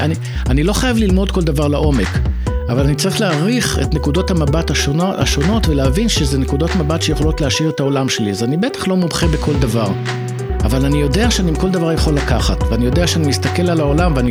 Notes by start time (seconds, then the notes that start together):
Already playing: F#2
0.14 B2, closed hi-hat
0.25 closed hi-hat
0.35 B1
0.46 A1, kick, closed hi-hat
0.67 closed hi-hat
0.78 closed hi-hat
0.88 B2
0.99 B1, closed hi-hat
1.09 B1, kick, closed hi-hat
1.41 closed hi-hat
1.62 F#2, closed hi-hat
1.73 B1
1.83 B1, kick
1.94 clap, closed hi-hat
2.04 F#2, clap, closed hi-hat
2.15 B2, kick
2.25 B1, kick
2.47 D2 B4, kick, closed hi-hat
2.68 D3
2.78 D3 A4, kick
2.89 G4
3.10 F#4, closed hi-hat
3.31 F#4, clap
3.52 closed hi-hat
3.63 G4, closed hi-hat
3.73 D2 F#4
3.84 D2, kick, closed hi-hat
3.95 B4
4.05 closed hi-hat
4.16 B4, closed hi-hat
4.37 D2, closed hi-hat
4.47 D2 A4, kick, closed hi-hat
4.58 G4
4.79 F#4, closed hi-hat
5.00 F#4, closed hi-hat
5.21 D2, kick
5.32 G4, closed hi-hat
5.42 F#4, clap, closed hi-hat
5.53 D2, kick
5.63 C#2 B4, kick
5.84 G1 B4, kick, closed hi-hat
6.16 D2 A4, kick
6.27 G4
6.48 F#4, closed hi-hat
6.69 F#4, clap
6.90 G2, closed hi-hat
7.01 G4, closed hi-hat
7.11 G1 F#4
7.22 F#1, kick, closed hi-hat
7.33 B4
7.43 G2, closed hi-hat
7.54 B4
7.85 A4
7.96 G4
8.17 F#4
8.38 F#4
8.70 G4
8.80 F#4
9.01 B4
9.23 B1 D3 B3 F#4 B4, kick, closed hi-hat, crash, downlifter
9.44 B2
9.54 B2 A4, kick
9.65 G4
9.86 F#4, closed hi-hat
10.07 F#4, clap
10.28 closed hi-hat
10.39 G4, closed hi-hat
10.49 B1 F#4
10.60 B1, kick, closed hi-hat
10.71 B4
10.81 closed hi-hat
10.91 B4, closed hi-hat
11.13 B1, closed hi-hat
11.23 B1 A4, kick, closed hi-hat
11.34 G4
11.55 F#4, closed hi-hat
11.76 F#4, closed hi-hat
11.97 B1, kick
12.08 G4, closed hi-hat
12.18 F#4, clap, closed hi-hat
12.29 B1, kick
12.39 A1 B4, kick, cross-stick
12.61 B1 C#4 B4, kick, closed hi-hat
12.92 F#2 A4, kick
13.03 G4
13.24 F#4, closed hi-hat
13.45 F#4, clap
13.66 B2, closed hi-hat
13.77 G4, closed hi-hat
13.88 B1 F#4
13.98 A1, kick, closed hi-hat
14.09 B4
14.19 closed hi-hat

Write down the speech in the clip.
אני, אני לא חייב ללמוד כל דבר לעומק, אבל אני צריך להעריך את נקודות המבט השונות, השונות ולהבין שזה נקודות מבט שיכולות להעשיר את העולם שלי, אז אני בטח לא מומחה בכל דבר, אבל אני יודע שאני מכל דבר יכול לקחת, ואני יודע שאני מסתכל על העולם ואני